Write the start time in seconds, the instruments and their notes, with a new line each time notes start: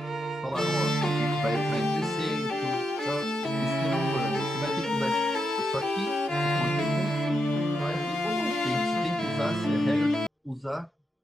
Already playing: cello D3, violin F4
0.04 viola A#4
0.54 cello D3, viola F3, violin A4 A5
0.81 viola A3
1.04 viola D4, violin F4 F5
1.31 viola F4
1.54 viola D4, violin G4 G5
1.78 viola A3
2.01 viola F3, violin A4 A5
2.26 viola A3
2.50 viola D4, violin G4 G5
2.73 viola F4
2.98 viola D4, violin A4 A5
3.22 viola A3
3.43 cello C#3, viola A3, violin E4 E5
3.70 viola C#4
3.92 viola E4, violin G4 G5
4.16 viola G4
4.35 violin A4 A5
4.39 viola E4
4.64 viola C#4
4.84 viola A3, violin A#4 A#5
5.12 viola C#4
5.34 viola E4, violin A4 A5
5.59 viola G4
5.82 viola E4, violin G4 G5
6.07 viola C#4
6.30 cello D3, viola D3, violin F4 F5
6.55 viola F3
6.78 viola A3, violin E4 E5
7.06 viola D4
7.27 viola A3, violin D4 D5
7.55 viola F3
7.77 viola D3, violin F4 F5
8.03 viola F3
8.26 viola A3
8.50 viola D4
8.75 viola A3
8.96 viola F3
9.19 cello A2, viola D3, violin E4 E5
9.43 viola F3
9.64 viola A3, violin D4 D5
9.91 viola D4
10.14 viola A3, violin E4 E5